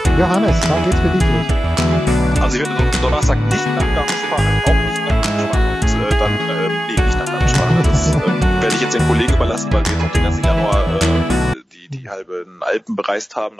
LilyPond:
<<
  \new Staff \with { instrumentName = "Supersaw synth" } { \time 4/4 \key e \mixolydian \tempo 4 = 104 << { d'''1~ | d'''1 | r1 | d'''1 |
r2. r8 d'''8 | } \\ { <gis' e''>2.~ <gis' e''>8 <b' fis''>8~ | <b' fis''>1 | a1 | b'1 |
d''2.~ d''8 <b' a''>8 | } >> }
  \new Staff \with { instrumentName = "Alto saxophone" } { \time 4/4 \key e \mixolydian fis'8 e'4 fis'8 gis'8 e'4 d'8 | d'8 fis'4 r8 fis'8 gis'4 gis'8~ | gis'8. e'8. fis'8 gis'8 gis'4 gis'8 | fis'8 fis'4 e'8 d'8 fis'4 fis'8 |
e'8 r4 gis'8 e'4 e'8 fis'8 | }
  \new Staff \with { instrumentName = "Clean electric guitar" } { \time 4/4 \key e \mixolydian <b d' gis'>16 r8 <b d' gis'>16 r16 <b d' gis'>16 r4 <b d' gis'>16 <b d' gis'>16 r16 <b d' gis'>16 r8 | <d' fis' a'>16 r8 <d' fis' a'>16 r16 <d' fis' a'>16 r4 <d' fis' a'>16 <d' fis' a'>16 r16 <d' fis' a'>16 r8 | <cis' e' gis'>16 r8 <cis' e' gis'>16 r16 <cis' e' gis'>16 r4 <cis' e' gis'>16 <cis' e' gis'>16 r4 | <d' fis' a'>16 r8 <d' fis' a'>16 r16 <d' fis' a'>16 r4 <d' fis' a'>16 <d' fis' a'>16 r16 <d' fis' a'>16 r8 |
<d' gis' b'>16 r8 <d' gis' b'>16 r16 <d' gis' b'>16 r8. <d' gis' b'>16 <d' gis' b'>16 r8 <d' gis' b'>16 r8 | }
  \new Staff \with { instrumentName = "Synth keys" } { \time 4/4 \key e \mixolydian <d gis b e'>4 r8 <d gis b cis'>4 r8 <d gis b fis'>8 <d a b fis'>8~ | <d a b fis'>4 r8 <d a b d'>8 r16 <d a b gis'>4 r8. | <e a cis' gis'>4 r8 <e a cis' gis'>4 r8 <e a cis' gis'>8 r8 | <d a b fis'>4 r8 <d a b fis'>8 r16 <d a b fis'>4 r8. |
<d gis b e'>4 r8 <d gis b e'>4 r8 <d gis b e'>8 <d a b fis'>8 | }
  \new Staff \with { instrumentName = "Analog synth bass" } { \clef bass \time 4/4 \key e \mixolydian e,8 r16 e16 e,8 e,8 e8 r16 e,16 e,8 b,,8~ | b,,8 r16 b,16 b,,8 a,,8. r16 b,,8 r8 gis,,8 | a,,8 r16 a,16 gis,8 a,,8 a,8 r16 gis,16 r4 | b,,8 r16 b,16 b,,8 d,8. r16 fis,8 r8 dis,8 |
e,8 r16 e16 e,8 e,8 e8 r16 e,16 e,8 b,,8 | }
  \new DrumStaff \with { instrumentName = "Drums" } \drummode { \time 4/4 <hh bd>8 hh16 bd16 <hc hh sn>8 <hh bd>8 <hh bd>8 <hh bd>8 <hc hh sn>8 hho8 | <hh bd>8 hh16 bd16 <hc hh sn>8 <hh bd>8 hh8 <hh bd>8 <hc hh sn>8 hho8 | <hh bd>8 hh16 bd16 <hc hh sn>8 <hh bd>8 <hh bd>8 <hh bd>8 r4 | <hh bd>8 hh16 bd16 <hc hh sn>8 <hh bd>8 hh8 <hh bd>8 <hc hh sn>8 hho8 |
<hh bd>8 hh16 bd16 <hc hh sn>8 <hh bd>8 <hh bd>8 <hh bd>8 <hc hh sn>8 hho8 | }
>>